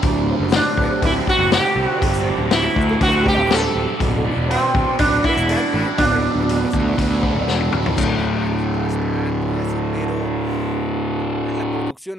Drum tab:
CC |----------------|----------------|----------------|----------------|
HH |o---o---o---o---|o---o---o---o---|o---o---o---o---|o---o---o-------|
SD |----o-------o---|----o-------o---|----------------|------------o---|
T1 |----------------|----------------|----------------|-------------o--|
T2 |----------------|----------------|----------------|--------------o-|
FT |----------------|----------------|----------------|---------------o|
BD |o-----o-o-o-----|o-----o-o-o-----|o-----o-o-o-----|o-----o-o-o-----|

CC |x---------------|----------------|
HH |----------------|----------------|
SD |----------------|----------------|
T1 |----------------|----------------|
T2 |----------------|----------------|
FT |----------------|----------------|
BD |o---------------|----------------|